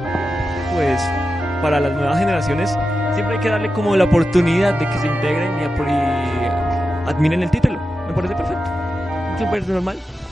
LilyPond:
<<
  \new Staff \with { instrumentName = "Celesta" } { \time 7/8 \key aes \lydian \tempo 4 = 110 r2. ees''8~ | ees''8 r4 f''8 ees''4.~ | ees''8 r2 r8 f''16 bes''16~ | bes''8. r4. r16 aes''4 |
aes''2 r4. | }
  \new Staff \with { instrumentName = "Oboe" } { \time 7/8 \key aes \lydian aes''4 r8 aes''4 f''4 | f''4. f''4 ees''8. r32 d''32 | c''4 f''4 d''8 bes'4 | aes'2. r8 |
r8 d''8 ees''8 f''4 g''4 | }
  \new Staff \with { instrumentName = "Cello" } { \time 7/8 \key aes \lydian f'4 g'4. f'4 | ees'2.~ ees'8 | g'2.~ g'8 | f'4. ees'4. r8 |
ees'2.~ ees'8 | }
  \new Staff \with { instrumentName = "Hammered dulcimer" } { \time 7/8 \key aes \lydian ees'4 f'8 ees'8 d'8 ees'4 | f'8 ees'8 f'8 f'8 ees'8 ees'8 d'8 | d'4 ees'8 d'8 c'8 d'4 | f'8 ees'8 f'8 f'8 ees'8 ees'8 d'8 |
ees'4 f'8 ees'8 ees'8 ees'8 f'8 | }
  \new Staff \with { instrumentName = "Bass clarinet" } { \clef bass \time 7/8 \key aes \lydian f,2.~ f,8 | aes,2.~ aes,8 | bes,2.~ bes,8 | f,2.~ f,8 |
f,2.~ f,8 | }
>>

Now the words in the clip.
Últimamente, pues, para las nuevas generaciones, siempre hay que darle como la oportunidad de que se integren y, y admiren el título. Me parece perfecto. Súper normal.